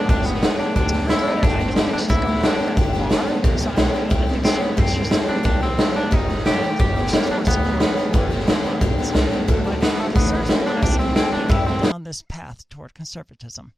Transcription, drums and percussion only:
0.09 kick, snare
0.26 snare
0.34 snare
0.43 snare, hi-hat pedal
0.60 snare
0.76 kick, snare
0.93 snare
1.09 snare, hi-hat pedal
1.26 snare
1.43 kick, snare
1.59 snare
1.76 snare, hi-hat pedal
1.93 snare
2.10 kick, snare
2.27 snare
2.35 snare
2.44 snare, hi-hat pedal
2.60 snare
2.77 kick, snare
2.94 snare
3.11 snare, hi-hat pedal
3.28 snare
3.44 kick, snare
3.61 snare
3.77 snare, hi-hat pedal
3.94 snare
4.11 kick, snare
4.28 snare
4.45 snare, hi-hat pedal
4.62 snare
4.78 kick, snare
4.95 snare
5.03 snare
5.11 snare, hi-hat pedal
5.28 snare
5.45 kick, snare
5.62 snare
5.79 snare, hi-hat pedal
5.95 snare
6.12 kick, snare
6.29 snare
6.37 snare
6.46 snare, hi-hat pedal
6.63 snare
6.80 kick, snare
6.97 snare
7.05 snare
7.13 snare, hi-hat pedal
7.30 snare
7.47 kick, snare
7.64 snare
7.80 snare, hi-hat pedal
7.97 snare
8.14 kick, snare
8.31 snare
8.39 snare
8.48 snare, hi-hat pedal
8.65 snare
8.81 kick, snare
8.98 snare
9.06 snare
9.15 snare, hi-hat pedal
9.32 snare
9.49 kick, snare
9.66 snare
9.82 snare, hi-hat pedal
9.99 snare
10.16 kick, snare
10.33 snare
10.41 snare
10.49 snare, hi-hat pedal
10.66 snare
10.83 kick, snare
10.99 snare
11.08 snare
11.16 snare, hi-hat pedal
11.33 snare
11.50 kick, snare
11.67 snare
11.83 snare, hi-hat pedal

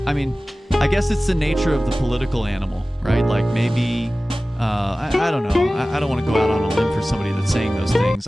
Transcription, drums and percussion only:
0.71 brush sweep, snare
1.91 brush sweep, snare, hi-hat pedal
3.10 brush sweep
4.30 brush sweep, snare, hi-hat pedal
5.10 snare
5.50 brush sweep, snare
6.70 brush sweep, snare, hi-hat pedal
7.51 snare
7.90 brush sweep, snare

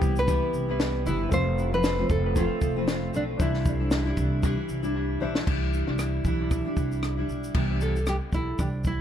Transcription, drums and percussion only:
0.02 kick, shaker
0.16 shaker
0.28 kick, shaker
0.54 shaker
0.80 snare, shaker
1.06 shaker
1.32 kick, shaker
1.58 shaker
1.84 snare, shaker
2.09 kick, shaker
2.36 kick, shaker
2.61 kick, shaker
2.88 snare, shaker
3.14 shaker
3.40 kick, shaker
3.54 snare
3.65 kick, shaker
3.91 snare, shaker
4.17 kick, shaker
4.43 kick, shaker
4.69 shaker
4.83 shaker
5.35 snare
5.47 kick, crash
5.74 shaker
5.99 cross-stick, shaker
6.25 kick, shaker
6.51 kick, shaker
6.77 kick, shaker
6.92 shaker
7.03 cross-stick, shaker
7.29 shaker
7.44 shaker
7.54 kick, crash
7.81 shaker
7.96 shaker
8.06 cross-stick, shaker
8.32 kick, shaker
8.59 kick, shaker
8.84 kick, shaker

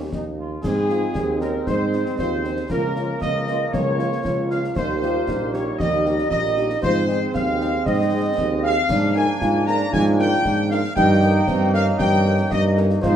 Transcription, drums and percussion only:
0.13 concert bass drum, snare
0.64 concert bass drum, snare, crash
0.90 snare
1.15 concert bass drum, snare
1.41 snare
1.67 concert bass drum, snare
1.93 snare
2.06 snare
2.19 concert bass drum, snare
2.44 snare
2.57 snare
2.70 concert bass drum, snare, crash
2.96 snare
3.22 concert bass drum, snare
3.47 snare
3.74 concert bass drum, snare
3.99 snare
4.12 snare
4.25 concert bass drum, snare
4.51 snare
4.64 snare
4.76 concert bass drum, snare, crash
5.02 snare
5.28 concert bass drum, snare
5.54 snare
5.80 concert bass drum, snare
6.06 snare
6.18 snare
6.31 concert bass drum, snare
6.57 snare
6.70 snare
6.83 concert bass drum, snare, crash
7.09 snare
7.35 concert bass drum, snare
7.61 snare
7.86 concert bass drum, snare
8.38 concert bass drum, snare
8.89 concert bass drum, snare, crash
9.15 snare
9.41 concert bass drum, snare
9.68 snare
9.93 concert bass drum, snare
10.19 snare
10.32 snare
10.45 concert bass drum, snare
10.71 snare
10.84 snare
10.97 concert bass drum, snare, crash
11.22 snare
11.48 concert bass drum, snare
11.74 snare
11.99 concert bass drum, snare
12.25 snare
12.38 snare
12.51 concert bass drum, snare
12.77 snare
12.90 snare
13.03 concert bass drum, snare, crash

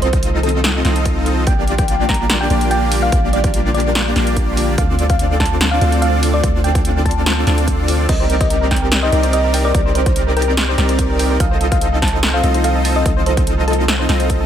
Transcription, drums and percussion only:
0.02 closed hi-hat
0.13 kick, closed hi-hat
0.23 closed hi-hat
0.43 closed hi-hat
0.49 closed hi-hat
0.64 snare, closed hi-hat
0.85 snare, closed hi-hat
0.96 closed hi-hat
1.05 kick, closed hi-hat
1.26 closed hi-hat
1.47 kick, closed hi-hat
1.68 closed hi-hat
1.78 kick, closed hi-hat
1.88 closed hi-hat
2.09 kick, snare, closed hi-hat
2.14 closed hi-hat
2.30 snare, closed hi-hat
2.50 closed hi-hat
2.61 closed hi-hat
2.71 closed hi-hat
2.92 open hi-hat
3.12 kick, closed hi-hat
3.33 closed hi-hat
3.44 kick, closed hi-hat
3.54 closed hi-hat
3.75 closed hi-hat
3.80 closed hi-hat
3.95 snare, closed hi-hat
4.16 snare, closed hi-hat
4.27 closed hi-hat
4.37 kick, closed hi-hat
4.57 open hi-hat
4.78 kick, closed hi-hat
4.99 closed hi-hat
5.10 kick, closed hi-hat
5.19 closed hi-hat
5.40 kick, snare, closed hi-hat
5.46 closed hi-hat
5.61 snare, closed hi-hat
5.81 closed hi-hat
5.92 closed hi-hat
6.02 closed hi-hat
6.23 open hi-hat
6.44 kick, closed hi-hat
6.64 closed hi-hat
6.75 kick, closed hi-hat
6.85 closed hi-hat
7.06 kick, closed hi-hat
7.11 closed hi-hat
7.26 snare, closed hi-hat
7.47 snare, closed hi-hat
7.58 closed hi-hat
7.68 kick, closed hi-hat
7.88 open hi-hat
8.09 kick, closed hi-hat, crash
8.30 closed hi-hat
8.41 kick, closed hi-hat
8.50 closed hi-hat
8.71 kick, snare, closed hi-hat
8.76 closed hi-hat
8.92 snare, closed hi-hat
9.12 closed hi-hat
9.23 closed hi-hat
9.33 closed hi-hat
9.54 open hi-hat
9.75 kick, closed hi-hat
9.95 closed hi-hat
10.06 kick, closed hi-hat
10.16 closed hi-hat
10.37 closed hi-hat
10.42 closed hi-hat
10.57 snare, closed hi-hat
10.78 snare, closed hi-hat
10.89 closed hi-hat
10.99 kick, closed hi-hat
11.19 open hi-hat
11.40 kick, closed hi-hat
11.61 closed hi-hat
11.72 kick, closed hi-hat
11.81 closed hi-hat
12.02 kick, snare, closed hi-hat
12.08 closed hi-hat
12.23 snare, closed hi-hat
12.44 closed hi-hat
12.54 closed hi-hat
12.64 closed hi-hat
12.85 open hi-hat
13.06 kick, closed hi-hat
13.26 closed hi-hat
13.37 kick, closed hi-hat
13.47 closed hi-hat
13.68 closed hi-hat
13.73 closed hi-hat
13.88 snare, closed hi-hat
14.09 snare, closed hi-hat
14.20 closed hi-hat
14.30 kick, closed hi-hat

